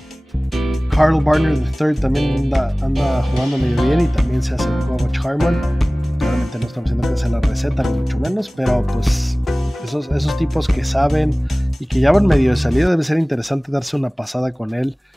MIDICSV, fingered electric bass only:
0, 0, Header, 1, 2, 480
1, 0, Start_track
1, 0, Tempo, 813008
1, 64, Time_signature, 4, 2, 24, 8
1, 7601, End_track
2, 0, Start_track
2, 0, Title_t, "Fingered electric bass"
2, 0, Program_c, 0, 33
2, 200, Note_on_c, 0, 36, 95
2, 298, Note_off_c, 0, 36, 0
2, 310, Note_on_c, 0, 35, 76
2, 529, Note_off_c, 0, 35, 0
2, 548, Note_on_c, 0, 36, 102
2, 768, Note_off_c, 0, 36, 0
2, 790, Note_on_c, 0, 36, 76
2, 1009, Note_off_c, 0, 36, 0
2, 1164, Note_on_c, 0, 31, 94
2, 1261, Note_off_c, 0, 31, 0
2, 1270, Note_on_c, 0, 35, 80
2, 1490, Note_off_c, 0, 35, 0
2, 1510, Note_on_c, 0, 31, 81
2, 1730, Note_off_c, 0, 31, 0
2, 1752, Note_on_c, 0, 36, 87
2, 1972, Note_off_c, 0, 36, 0
2, 2126, Note_on_c, 0, 38, 110
2, 2223, Note_off_c, 0, 38, 0
2, 2236, Note_on_c, 0, 35, 86
2, 2454, Note_off_c, 0, 35, 0
2, 2470, Note_on_c, 0, 36, 96
2, 2691, Note_off_c, 0, 36, 0
2, 2713, Note_on_c, 0, 35, 103
2, 2933, Note_off_c, 0, 35, 0
2, 2951, Note_on_c, 0, 36, 93
2, 3072, Note_off_c, 0, 36, 0
2, 3193, Note_on_c, 0, 35, 90
2, 3313, Note_off_c, 0, 35, 0
2, 3327, Note_on_c, 0, 36, 93
2, 3424, Note_off_c, 0, 36, 0
2, 3431, Note_on_c, 0, 38, 90
2, 3652, Note_off_c, 0, 38, 0
2, 3671, Note_on_c, 0, 35, 99
2, 3793, Note_off_c, 0, 35, 0
2, 4046, Note_on_c, 0, 36, 107
2, 4144, Note_off_c, 0, 36, 0
2, 4154, Note_on_c, 0, 35, 89
2, 4373, Note_off_c, 0, 35, 0
2, 4391, Note_on_c, 0, 36, 102
2, 4612, Note_off_c, 0, 36, 0
2, 4630, Note_on_c, 0, 36, 105
2, 4851, Note_off_c, 0, 36, 0
2, 5113, Note_on_c, 0, 31, 93
2, 5333, Note_off_c, 0, 31, 0
2, 5354, Note_on_c, 0, 35, 105
2, 5573, Note_off_c, 0, 35, 0
2, 5595, Note_on_c, 0, 36, 88
2, 5715, Note_off_c, 0, 36, 0
2, 5966, Note_on_c, 0, 38, 105
2, 6064, Note_off_c, 0, 38, 0
2, 6072, Note_on_c, 0, 35, 76
2, 6292, Note_off_c, 0, 35, 0
2, 6311, Note_on_c, 0, 36, 94
2, 6531, Note_off_c, 0, 36, 0
2, 6552, Note_on_c, 0, 35, 100
2, 6772, Note_off_c, 0, 35, 0
2, 6791, Note_on_c, 0, 36, 87
2, 6912, Note_off_c, 0, 36, 0
2, 7033, Note_on_c, 0, 35, 93
2, 7153, Note_off_c, 0, 35, 0
2, 7167, Note_on_c, 0, 36, 95
2, 7263, Note_off_c, 0, 36, 0
2, 7275, Note_on_c, 0, 38, 100
2, 7493, Note_off_c, 0, 38, 0
2, 7515, Note_on_c, 0, 35, 93
2, 7601, Note_off_c, 0, 35, 0
2, 7601, End_track
0, 0, End_of_file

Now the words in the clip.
Carl Barner III también anda, jugando medio bien y también se acercó a Butch Harmon. Claramente no estamos diciendo que sea la receta, ni mucho menos, pero pues esos, esos tipos que saben y que ya van medio de salida, debe ser interesante darse una pasada con él,